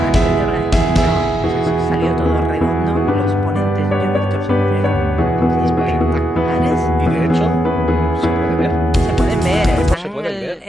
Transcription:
Already playing: G#3 B3 E4 G#4 E5
0.14 E2 G#4 E5, kick, snare
0.72 E2 G#4 E5, kick, snare
0.96 E2 G#4 E5, kick, snare, crash
1.43 E2 B2 B3 E4 F#4 G#4
1.66 E2 B3 E4 F#4 G#4
1.89 E2
2.02 B3 E4 F#4 G#4
2.14 D#2
2.26 B3 E4 F#4 G#4
2.61 E2 B3 E4 F#4 G#4
2.84 E2
2.96 B3 E4 F#4 G#4
3.07 G2 D3 B3 D4 G4 B4
3.55 G2 B3 D4 G4 D5
3.78 G2
3.91 B3 D4 G4 C#5
4.02 G2
4.15 B3 D4 G4 C#5
4.49 G2 B3 D4 G4 B4
4.71 G2
4.83 B3 D4 G4 C#5
4.94 D2
5.18 E2 B2 B3 E4 F#4 G#4
5.42 E2 B3 E4 F#4 G#4
5.65 E2
5.77 B3 E4 F#4 G#4
5.88 D#2
6.00 B3 E4 F#4 G#4
6.36 E2 B3 E4 F#4 B4
6.60 E2
6.71 B3 E4 F#4 G#4
6.83 D#2
7.06 E2 E3 B3 C#4 E4 G#4
7.30 E2 B3 C#4 E4 G#4
7.54 E2
7.65 B3 C#4 E4 B4
7.76 D#2
7.88 B3 C#4 E4 G#4
8.23 E2 B3 C#4 E4 G#4
8.48 E2
8.59 B3 C#4 E4 G#4
8.71 D#2
8.94 E2 B2 B3 E4 F#4 G#4, kick, closed hi-hat
9.18 E2 B3 E4 F#4 G#4, kick, closed hi-hat
9.30 closed hi-hat
9.42 E2, closed hi-hat
9.53 B3 E4 F#4 G#4, closed hi-hat
9.65 D#2, kick, closed hi-hat
9.76 B3 E4 F#4 B4, closed hi-hat
9.88 F#4 B4, kick, closed hi-hat

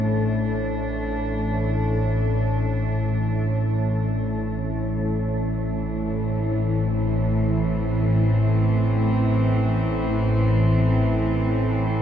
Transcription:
Already playing: A1 A2 E3 D4
5.06 A1 A2
5.89 C4

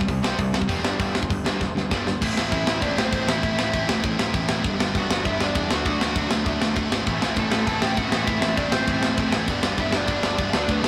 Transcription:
0.01 kick
0.08 C2 C3 G3, kick, open hi-hat
0.23 C2 C3 G3 C4, snare
0.38 C2 C3 G3, kick, open hi-hat
0.53 C3 G3, snare
0.62 kick
0.68 F1 C3 G3 C4, kick, open hi-hat
0.82 G1 G2 D3 G3, snare
0.98 G1 G2 D3 G3, kick, open hi-hat
1.14 G2 D3, snare
1.23 kick
1.29 G1 G2 D3, kick, open hi-hat
1.44 G2 D3 G3, snare
1.60 G1 G2 D3, kick, snare
1.75 G1 G2 D3, snare
1.90 G1 G2 D3 G3, kick, snare
2.07 G2 D3, snare
2.21 A1 A2 E3 A3 C4 E4, kick, crash
2.36 A1 A2 E3 A3 C4 E4, snare
2.51 A1 A2 E3 A3 C4 E4 E5, kick, crash
2.65 A1 A2 E3 A3 C4 E4, snare
2.81 A1 A2 E3 A3 C4 D4 E4 D5, kick, crash
2.96 A1 A2 E3 A3 C4 E4 C5, snare
3.12 A1 A2 E3 A3 C4 E4, kick, crash
3.27 A1 A2 E3 A3 C4 E4 E5, snare
3.43 A1 A2 E3 A3 C4 E4, kick, crash
3.57 A1 A2 E3 A3 C4 E4, snare
3.73 A1 A2 E3 A3 C4 E4, kick, crash
3.88 A1 A2 E3 A3 C4 E4, snare
4.02 A1 A2 E3 A3 C4 E4, kick, crash
4.18 A1 A2 E3 A3 C4 E4, snare
4.32 A1 A2 E3 A3 C4 E4, kick, crash
4.49 A1 A2 E3 A3 C4 E4, snare
4.63 G1 G2 D3 G3 B3 D4, kick, crash
4.78 G1 G2 D3 G3 B3 D4, snare
4.92 G1 G2 D3 G3 B3 D4, kick, crash
4.98 F#4 F#5
5.09 G1 G2 D3 G3 B3 D4, snare
5.23 G1 G2 D3 G3 B3 D4 E4 E5, kick, crash
5.40 G1 G2 D3 G3 B3 D4 D5, snare
5.55 E2 G2 D3 G3 B3 D4, kick, crash
5.70 D2 D3 F#3 A3 D4 F#5, snare
5.74 F#4
5.85 D2 D3 F#3 A3 D4, kick, crash
6.00 D2 D3 F#3 A3 D4, snare
6.15 D2 D3 F#3 A3 D4, kick, crash
6.30 D2 D3 F#3 A3 D4, snare
6.45 D2 D3 F#3 A3 D4, kick, crash
6.59 D2 D3 F#3 A3 D4, snare
6.75 D2 D3 F#3 A3 D4, kick, crash
6.91 G#1 D3 F#3 A3 D4, snare
7.05 A1 A2 E3 A3 C4 E4, kick, crash
7.20 A1 A2 E3 A3 C4 E4, snare
7.35 A1 A2 E3 A3 C4 E4, kick, crash
7.39 A4 A5
7.50 A1 A2 E3 A3 C4 E4, snare
7.66 A1 A2 E3 A3 C4 E4 A4 A5, kick, crash
7.81 A1 A2 E3 A3 C4 E4 G4 G5, snare
7.96 A1 A2 E3 A3 C4 E4 F#4 F#5, kick, crash
8.11 A1 A2 E3 A3 C4 E4, snare
8.26 A1 A2 E3 A3 C4 E4 E5, kick, crash
8.41 A1 A2 E3 A3 C4 E4, snare
8.57 A1 A2 E3 A3 C4 D4 E4 D5, kick, crash
8.72 A1 A2 E3 A3 C4 E4 C5, snare
8.87 A1 A2 E3 A3 C4 E4, kick, crash
9.01 A1 A2 E3 A3 C4 E4, snare
9.17 A1 A2 E3 A3 C4 E4, kick, crash
9.32 A1 A2 E3 A3 C4 E4, snare
9.48 G1 G2 D3 G3 B3 D4, kick, crash
9.62 G1 G2 D3 G3 B3 D4, snare
9.77 G1 G2 D3 G3 B3 D4 E4, kick, crash
9.83 E5
9.92 G1 G2 D3 G3 B3 D4, snare
9.97 D5
10.07 G1 G2 D3 G3 B3 D4, kick, crash
10.22 G1 G2 D3 G3 B3 D4, snare
10.38 G1 G2 D3 G3 B3 D4, kick, crash
10.52 D2 D3 F#3 A3 D4, snare
10.57 D5
10.67 D2 D3 F#3 A3 D4, kick, crash
10.71 B3 B4
10.83 D2 D3 F#3 A3, snare

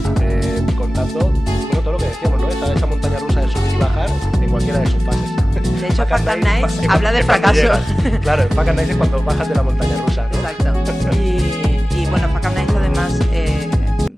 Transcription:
Already playing: E4 E5
0.04 F#1 A3 C#4 G#4, closed hi-hat, shaker
0.15 A3 C#4 F#4 A4 A5, kick, closed hi-hat, shaker
0.30 closed hi-hat
0.42 open hi-hat, shaker
0.56 E1, closed hi-hat, shaker
0.68 kick, snare, closed hi-hat, shaker
0.83 closed hi-hat
0.95 F#1, open hi-hat, shaker
1.09 closed hi-hat, shaker
1.20 C#2, kick, closed hi-hat, shaker
1.35 closed hi-hat
1.46 F#1 A3 C#4 F#4 G#4, open hi-hat, shaker
1.61 G#4, closed hi-hat, shaker
1.72 kick, snare, closed hi-hat, shaker
1.99 E1 G#4, open hi-hat, shaker
2.12 G#4, closed hi-hat, shaker
2.24 A3 C#4 A4, kick, closed hi-hat, shaker
2.39 F#4, closed hi-hat
2.50 F#4, open hi-hat, shaker
2.65 E1, closed hi-hat, shaker
2.76 kick, snare, shaker
2.78 closed hi-hat, shaker
2.92 closed hi-hat
3.03 F#1, open hi-hat, shaker
3.17 closed hi-hat, shaker
3.29 E1 A3 C#4 F#4, kick, closed hi-hat, shaker
3.42 closed hi-hat
3.55 F#1 F#4, open hi-hat, shaker
3.69 closed hi-hat, shaker
3.80 kick, snare, closed hi-hat, shaker
4.07 C#2, open hi-hat, shaker
4.21 F#1, closed hi-hat, shaker
4.33 B1 E3 F#3 A3 B3 F#4, kick, closed hi-hat, shaker
4.48 closed hi-hat
4.60 open hi-hat, shaker
4.73 A1, closed hi-hat, shaker
4.85 kick, snare, closed hi-hat, shaker
5.00 closed hi-hat
5.11 B1, open hi-hat, shaker
5.26 closed hi-hat, shaker
5.38 F#1, kick, closed hi-hat, shaker
5.52 closed hi-hat
5.64 B1 E3 F#3 A3 B3 F#4, open hi-hat, shaker
5.77 closed hi-hat, shaker
5.89 kick, snare, closed hi-hat, shaker
6.16 A1, open hi-hat, shaker
6.30 closed hi-hat, shaker
6.41 E3 F#3 A3 B3 A4, kick, closed hi-hat, shaker
6.56 closed hi-hat
6.68 open hi-hat, shaker
6.83 A1, closed hi-hat, shaker
6.95 kick, snare, closed hi-hat, shaker
7.09 closed hi-hat
7.20 B1, open hi-hat, shaker
7.35 closed hi-hat, shaker
7.46 E3 F#3 A3 B3 F#4, kick, closed hi-hat, shaker
7.62 closed hi-hat
7.73 B1, open hi-hat, shaker
7.87 F#1, closed hi-hat, shaker
7.98 kick, snare, closed hi-hat, high tom, shaker
8.00 shaker
8.13 closed hi-hat, high tom
8.25 open hi-hat, shaker
8.38 closed hi-hat, mid tom, shaker
8.41 shaker
8.50 C#2 E3 G#3 B3 C#4 G#4 G#5, kick, closed hi-hat, crash, shaker
8.66 closed hi-hat
8.77 open hi-hat, shaker
8.91 B1, closed hi-hat, shaker
9.03 kick, snare, closed hi-hat, shaker
9.18 closed hi-hat
9.29 C#2, open hi-hat, shaker
9.43 closed hi-hat, shaker
9.55 G#1, kick, closed hi-hat, shaker
9.69 closed hi-hat
9.81 C#2 E3 G#3 B3 C#4 G#4, open hi-hat, shaker
9.96 G#4, closed hi-hat, shaker
10.07 kick, snare, closed hi-hat, shaker
10.33 B1 G#4, open hi-hat, shaker
10.48 G#4, closed hi-hat, shaker
10.59 E3 G#3 B3 C#4 C#5, kick, closed hi-hat, shaker
10.74 F#4, closed hi-hat
10.85 F#4, open hi-hat, shaker
11.00 B1, closed hi-hat, shaker
11.12 kick, snare, closed hi-hat, shaker
11.26 closed hi-hat
11.38 C#2 G#4, open hi-hat, shaker
11.52 closed hi-hat, shaker
11.63 B1 E3 G#3 B3 C#4 G#4, kick, closed hi-hat, shaker
11.78 closed hi-hat
11.90 C#2, open hi-hat, shaker
12.04 E4, closed hi-hat, shaker
12.16 kick, snare, closed hi-hat, shaker
12.42 G#1 C#4, open hi-hat, shaker
12.57 C#2, closed hi-hat, shaker
12.68 C#2 E3 G#3 B3 C#4 G#4, kick, closed hi-hat, shaker
12.83 closed hi-hat
12.94 open hi-hat, shaker
13.08 B1, closed hi-hat, shaker
13.20 kick, snare, closed hi-hat, shaker
13.34 closed hi-hat
13.46 C#2, open hi-hat, shaker
13.60 closed hi-hat, shaker
13.72 G#1, kick, closed hi-hat, shaker
13.87 closed hi-hat
13.98 C#2 E3 G#3 B3 C#4 G#4, open hi-hat, shaker

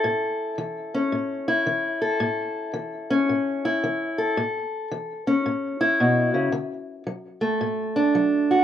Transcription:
Already playing: C#4 E4 A4
0.04 A2
0.58 E3
0.94 C#4
1.12 A2
1.48 E4
1.66 E3
2.02 A4
2.20 A2
2.74 E3
3.10 C#4
3.29 A2
3.65 E4
3.84 E3
4.18 A4
4.37 A2
4.91 E3
5.27 C#4
5.46 A2
5.81 E4
6.00 B2
6.34 C#3
6.52 D3
7.07 F#3
7.41 A3
7.61 A2
7.96 D4
8.15 F#3
8.51 F#4

